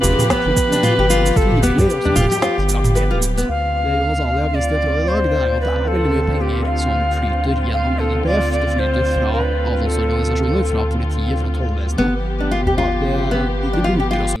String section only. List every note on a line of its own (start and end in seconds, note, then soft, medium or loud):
0.00 3.45 F3 medium
0.00 3.45 B3 medium
0.00 3.45 G4 medium
3.49 11.94 D3 medium
3.49 11.94 C4 medium
3.49 11.94 F4 medium
11.98 14.36 F3 medium
11.98 14.36 B3 medium
11.98 14.36 G4 medium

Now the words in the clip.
man jo fort nevne ordet frivillig, og så høres alt langt bedre ut. Det Jonas Ali har vist i en tråd i dag, det er jo at det er veldig mye penger som flyter gjennom NNPF. Det flyter fra avholdsorganisasjoner, fra politiet, fra tollvesenet. Og det, de, de bruker også